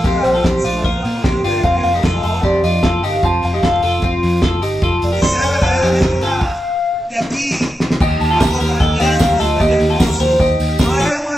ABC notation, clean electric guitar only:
X:1
M:4/4
L:1/16
Q:1/4=151
K:Fmix
V:1 name="Clean electric guitar"
[CG]3 [FA] [CG]2 [DF]2 [FB]4 [CG]2 [DF]2 | [CF]3 [EG] [FA]2 [FA]2 [CG]2 [DF]2 [FA]2 [EG]2 | [CF]3 [EG] [FA]2 [FA]2 [CF]4 [FA]2 [EG]2 | [FA]3 [GB] [Ac]2 [Ac]2 [FA]2 [EG]2 [GB]2 [FA]2 |
z16 | [EG]3 [FA] [GB]2 [GB]2 [EA]2 [EG]2 [GB]2 [FA]2 | [EG]3 [FA] [GB]2 [GB]2 [EG]4 [GB]2 [FA]2 |]